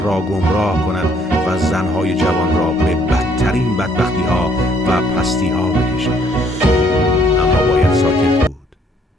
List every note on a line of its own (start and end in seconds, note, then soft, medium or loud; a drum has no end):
0.00 3.04 F#3 soft
0.00 3.05 D#4 soft
0.00 3.06 A#5 soft
0.42 0.50 D#2 soft
0.42 0.51 D#2 soft
0.42 0.72 F#4 soft
0.42 0.71 A#4 soft
0.73 0.81 D#2 soft
0.73 0.82 D#2 soft
0.73 0.81 F#4 soft
0.73 0.82 F#5 soft
1.02 1.10 D#2 soft
1.02 1.10 F#4 soft
1.02 1.11 D#5 soft
1.31 1.40 D#2 soft
1.31 1.41 D#2 soft
1.31 1.59 F#4 medium
1.31 1.60 A#4 soft
1.61 1.70 D#2 soft
1.61 1.69 F#4 soft
1.61 1.69 F#5 soft
2.20 2.28 D#2 medium
2.20 2.30 D#2 medium
2.20 2.49 F#4 medium
2.20 2.48 A#4 medium
2.50 2.58 D#2 soft
2.50 2.59 D#2 soft
2.50 2.59 F#4 soft
2.50 2.58 F#5 soft
2.79 2.88 D#2 soft
2.79 2.89 F#4 medium
2.79 2.87 D#5 medium
3.09 3.17 B1 medium
3.09 3.18 B2 medium
3.09 6.31 F#3 medium
3.09 6.30 D#4 medium
3.09 3.38 F#4 medium
3.09 6.40 B5 soft
3.09 taiko medium
3.39 3.47 B1 soft
3.39 3.47 B2 soft
3.39 3.48 F#4 soft
3.39 3.48 D#5 soft
3.98 4.06 B1 medium
3.98 4.07 B2 medium
3.98 4.26 F#4 soft
3.98 4.26 F#4 medium
4.27 4.35 B1 soft
4.27 4.36 B2 soft
4.27 4.37 F#4 soft
4.27 4.35 D#5 soft
4.56 4.64 B1 soft
4.56 4.67 B2 soft
4.56 4.66 F#4 soft
4.56 4.65 B4 soft
4.86 4.94 B1 soft
4.86 4.95 B2 soft
4.86 5.14 F#4 soft
4.86 5.15 F#4 soft
4.86 cymbal swell soft
5.15 5.24 B1 soft
5.15 5.24 B2 soft
5.15 5.25 F#4 soft
5.15 5.23 D#5 soft
5.75 5.83 B1 soft
5.75 5.83 B2 soft
5.75 6.03 F#4 soft
6.05 6.13 B1 soft
6.05 6.13 B2 soft
6.05 6.13 F#4 soft
6.05 6.14 D#5 soft
6.33 6.41 B1 soft
6.33 6.43 B2 soft
6.33 6.41 F#4 soft
6.33 6.44 B4 soft
6.62 6.92 D#2 medium
6.62 7.48 D#3 medium
6.62 8.47 D#4 loud
6.62 7.78 F#4 loud
6.62 8.47 F#4 medium
6.62 6.91 A#4 medium
6.62 6.91 A#4 loud
6.62 6.91 D#5 medium
6.62 8.47 D#5 loud
6.62 7.78 F#5 medium
6.62 8.47 F#5 medium
6.62 taiko medium
6.62 sub drop medium
6.93 7.82 F#4 medium
6.93 taiko low-mid soft
7.52 7.60 D#2 medium
7.52 7.61 D#2 medium
7.52 7.80 A#4 medium
7.52 7.80 D#5 medium
7.52 taiko medium
7.82 7.90 D#2 medium
7.82 8.42 C#4 medium
7.82 8.40 G#4 medium
7.82 7.91 A#4 medium
7.82 8.41 C#5 medium
7.82 7.91 D#5 medium
7.82 taiko low-mid medium
8.40 8.47 D#2 medium
8.40 8.47 D#4 medium
8.40 8.47 F#4 medium
8.40 8.47 A#4 medium
8.40 8.47 D#5 medium
8.40 taiko medium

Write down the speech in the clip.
را گمراه کند و زنهای جوان را به بدترین بدبختی ها و پستی ها بکشاند. اما باید ساکت بود.